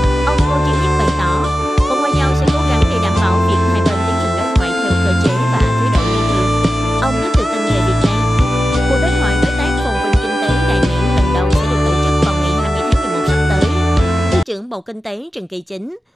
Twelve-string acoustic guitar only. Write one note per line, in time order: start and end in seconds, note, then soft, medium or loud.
0.03 0.38 D4 soft
0.03 0.39 G4 soft
0.03 0.38 B4 medium
0.38 0.73 D3 medium
0.38 0.73 A3 medium
0.38 0.74 D4 medium
0.38 0.72 F#4 medium
0.38 0.72 A4 medium
0.73 1.09 D4 soft
0.73 1.08 F#4 soft
0.73 1.08 A4 medium
1.09 2.45 A3 medium
1.09 2.14 D4 medium
1.09 2.12 F#4 medium
1.09 2.11 A4 medium
2.12 2.46 D4 soft
2.12 2.47 F#4 soft
2.12 2.47 A4 medium
2.46 2.81 A3 medium
2.46 2.82 D4 medium
2.46 2.83 F#4 medium
2.46 2.80 A4 medium
2.81 3.15 C4 soft
2.81 3.16 E4 soft
2.81 3.15 A4 medium
3.15 3.51 F3 medium
3.15 3.51 A3 medium
3.15 3.51 C4 medium
3.15 3.52 E4 medium
3.15 3.51 A4 medium
3.52 3.85 C4 soft
3.52 3.87 E4 medium
3.52 3.87 A4 soft
3.86 4.91 A3 medium
3.86 4.91 C4 medium
3.86 4.89 A4 medium
4.91 5.27 C4 soft
4.91 5.26 A4 medium
5.24 5.60 A3 medium
5.24 5.60 E4 medium
5.24 5.59 A4 medium
5.60 5.96 C4 soft
5.60 5.95 E4 soft
5.60 5.95 A4 medium
5.94 6.29 A2 medium
5.94 6.30 E3 medium
5.94 6.30 A3 medium
5.94 6.30 D4 medium
5.94 6.29 E4 medium
5.94 6.28 A4 medium
6.29 6.65 A3 soft
6.29 6.65 D4 soft
6.29 6.65 E4 soft
6.29 6.64 A4 medium
6.67 7.70 A3 medium
6.67 7.72 D4 medium
6.67 7.70 E4 medium
6.67 7.69 A4 medium
7.71 8.05 A3 soft
7.71 8.06 D4 soft
7.71 8.05 E4 medium
7.71 8.05 A4 medium
8.06 8.40 A3 medium
8.06 8.40 D4 medium
8.06 8.41 E4 medium
8.06 8.40 A4 medium
8.41 8.75 D4 soft
8.41 8.75 G4 medium
8.41 8.75 B4 medium
8.75 9.09 B3 medium
8.75 9.10 D4 medium
8.75 9.09 G4 medium
8.75 9.08 B4 medium
9.09 9.44 D4 soft
9.09 9.45 G4 soft
9.09 9.44 B4 medium
9.44 10.49 B3 medium
9.44 10.49 D4 medium
9.44 10.50 G4 medium
9.44 10.48 B4 medium
10.49 10.83 D4 soft
10.49 10.84 G4 medium
10.49 10.83 B4 medium
10.84 11.18 B3 medium
10.84 11.19 D4 medium
10.84 11.19 G4 medium
10.84 11.20 B4 medium
11.21 11.54 D4 soft
11.21 11.55 G4 soft
11.21 11.54 B4 soft
11.54 11.88 D3 medium
11.54 11.89 A3 medium
11.54 11.89 D4 medium
11.54 11.89 F#4 medium
11.54 11.88 A4 medium
11.90 12.24 D4 soft
11.90 12.24 F#4 medium
11.90 12.24 A4 medium
12.25 13.28 A3 medium
12.25 13.29 D4 medium
12.25 13.28 F#4 medium
12.25 13.26 A4 medium
13.27 13.62 D4 soft
13.27 13.63 F#4 soft
13.27 13.62 A4 medium
13.62 13.97 A3 medium
13.62 13.98 D4 medium
13.62 13.98 F#4 medium
13.62 13.97 A4 medium
13.98 14.31 C4 soft
13.98 14.32 E4 soft
13.98 14.33 A4 medium
14.31 14.43 F3 medium
14.31 14.43 C4 medium
14.31 14.43 E4 medium
14.31 14.43 A4 medium